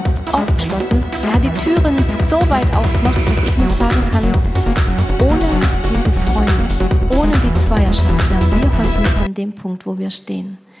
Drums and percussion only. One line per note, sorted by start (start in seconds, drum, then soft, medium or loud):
0.05 kick loud
0.05 closed hi-hat medium
0.05 high bongo soft
0.05 shaker soft
0.16 closed hi-hat medium
0.26 open hi-hat loud
0.26 shaker medium
0.37 closed hi-hat medium
0.37 shaker medium
0.48 kick loud
0.48 closed hi-hat loud
0.48 high bongo soft
0.48 shaker soft
0.59 closed hi-hat medium
0.70 open hi-hat loud
0.70 shaker loud
0.80 closed hi-hat medium
0.80 high bongo medium
0.80 shaker soft
0.91 kick loud
0.91 closed hi-hat medium
0.91 shaker soft
1.02 closed hi-hat soft
1.12 open hi-hat loud
1.12 shaker loud
1.22 closed hi-hat medium
1.22 high bongo soft
1.22 shaker medium
1.34 kick loud
1.34 closed hi-hat medium
1.34 shaker soft
1.45 closed hi-hat medium
1.55 open hi-hat loud
1.55 shaker medium
1.66 closed hi-hat medium
1.66 high bongo soft
1.66 shaker medium
1.77 kick loud
1.77 closed hi-hat medium
1.77 shaker soft
1.87 closed hi-hat soft
1.98 kick loud
1.98 open hi-hat loud
1.98 high bongo medium
1.98 shaker loud
2.09 closed hi-hat medium
2.09 shaker medium
2.19 kick loud
2.19 closed hi-hat medium
2.19 shaker soft
2.30 closed hi-hat medium
2.41 kick loud
2.41 open hi-hat loud
2.41 high bongo soft
2.41 shaker loud
2.51 closed hi-hat medium
2.51 shaker medium
2.62 kick loud
2.62 closed hi-hat loud
2.62 shaker soft
2.73 kick medium
2.73 closed hi-hat soft
2.84 kick loud
2.84 open hi-hat loud
2.84 high bongo soft
2.84 shaker medium
2.95 kick medium
2.95 closed hi-hat medium
2.95 shaker medium
3.05 kick loud
3.05 closed hi-hat medium
3.05 shaker soft
3.16 kick loud
3.16 closed hi-hat soft
3.16 high bongo medium
3.27 kick loud
3.27 open hi-hat loud
3.27 shaker loud
3.37 kick medium
3.37 closed hi-hat medium
3.37 shaker medium
3.48 kick loud
3.48 closed hi-hat loud
3.48 crash loud
3.48 shaker soft
3.59 closed hi-hat medium
3.59 high bongo soft
3.70 open hi-hat loud
3.70 shaker medium
3.80 closed hi-hat medium
3.80 high bongo medium
3.80 shaker medium
3.91 kick loud
3.91 clap loud
3.91 closed hi-hat medium
3.91 shaker soft
4.02 closed hi-hat medium
4.02 high bongo soft
4.12 open hi-hat loud
4.12 shaker medium
4.23 closed hi-hat medium
4.23 shaker medium
4.34 kick loud
4.34 closed hi-hat loud
4.34 high bongo soft
4.34 shaker soft
4.45 closed hi-hat medium
4.55 open hi-hat loud
4.55 high bongo medium
4.55 shaker medium
4.66 closed hi-hat medium
4.66 shaker soft
4.77 kick loud
4.77 clap loud
4.77 closed hi-hat loud
4.77 high bongo soft
4.77 shaker soft
4.88 closed hi-hat medium
4.98 open hi-hat loud
4.98 shaker loud
5.09 closed hi-hat medium
5.09 high bongo soft
5.09 shaker medium
5.19 kick loud
5.19 closed hi-hat medium
5.19 shaker soft
5.30 clap soft
5.30 closed hi-hat medium
5.30 high bongo medium
5.40 open hi-hat loud
5.40 shaker medium
5.52 closed hi-hat medium
5.52 high bongo soft
5.52 shaker medium
5.62 kick loud
5.62 clap loud
5.62 closed hi-hat medium
5.62 shaker soft
5.73 closed hi-hat medium
5.84 open hi-hat loud
5.84 high bongo soft
5.84 shaker medium
5.95 closed hi-hat medium
5.95 shaker medium
6.05 kick loud
6.05 closed hi-hat loud
6.05 high bongo medium
6.05 shaker soft
6.16 closed hi-hat medium
6.26 open hi-hat loud
6.26 high bongo soft
6.26 shaker loud
6.37 closed hi-hat medium
6.37 shaker medium
6.48 kick loud
6.48 clap loud
6.48 closed hi-hat loud
6.48 shaker soft
6.59 closed hi-hat medium
6.59 high bongo soft
6.69 open hi-hat loud
6.69 shaker loud
6.80 closed hi-hat medium
6.80 high bongo medium
6.80 shaker medium
6.90 kick loud
6.90 closed hi-hat medium
6.90 shaker soft
7.02 closed hi-hat soft
7.02 high bongo soft
7.12 open hi-hat loud
7.12 shaker loud
7.23 closed hi-hat medium
7.23 shaker medium
7.34 kick loud
7.34 clap loud
7.34 closed hi-hat medium
7.34 high bongo soft
7.34 shaker soft
7.45 closed hi-hat medium
7.55 open hi-hat loud
7.55 high bongo medium
7.55 shaker medium
7.66 closed hi-hat medium
7.66 shaker medium
7.77 kick loud
7.77 closed hi-hat loud
7.77 high bongo soft
7.77 shaker soft
7.88 closed hi-hat soft
7.98 open hi-hat loud
7.98 shaker medium
8.09 closed hi-hat medium
8.09 high bongo soft
8.09 shaker soft
8.19 kick loud
8.19 clap loud
8.19 closed hi-hat medium
8.19 shaker soft
8.30 closed hi-hat soft
8.30 high bongo medium
8.41 open hi-hat loud
8.41 shaker medium
8.52 closed hi-hat medium
8.52 high bongo soft
8.52 shaker medium
8.62 kick loud
8.62 closed hi-hat medium
8.62 shaker soft
8.73 clap soft
8.73 closed hi-hat soft
8.84 open hi-hat loud
8.84 high bongo soft
8.84 shaker medium
8.95 closed hi-hat medium
8.95 shaker medium
9.05 kick loud
9.05 clap loud
9.05 closed hi-hat medium
9.05 high bongo medium
9.05 shaker soft
9.16 closed hi-hat soft